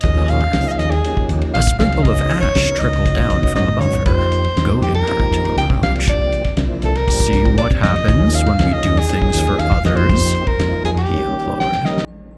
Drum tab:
RD |x-xxx-xxx-xxx-xx|x-xxx-xxx-xx----|x-xxx-xxx-xxx-xx|x-xxx-xxx-xxx-xx|
HH |p-p-p-p-p-p-p-p-|p-p-p-p-p-p-p-p-|p-p-p-p-p-p-p-p-|p-p-p-p-p-p-p-p-|
SD |-o--o-oo------o-|-o-oo-oo----o---|-o--o---------oo|---oo-oo------oo|
T1 |----------------|-------------o--|----------------|----------------|
T2 |----------------|--------------o-|----------------|----------------|
FT |----------------|---------------o|----------------|----------------|
BD |o--------o---o--|o--o----oo-o----|o--------o---o--|o--o----oo-o-o--|

RD |x-xxx-xxx-xxx-xx|x-xxx-xx--------|
HH |p-p-p-p-p-p-p-p-|p-p-p-p---------|
SD |----o--o------o-|----o-oo----oooo|
T1 |----------------|----------------|
T2 |----------------|----------------|
FT |----------------|----------------|
BD |o--------o---o--|o--o------------|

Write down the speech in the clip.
to the hearth. A sprinkle of ash trickled down from above her, goading her to approach. See what happens when we do things for others? He implored.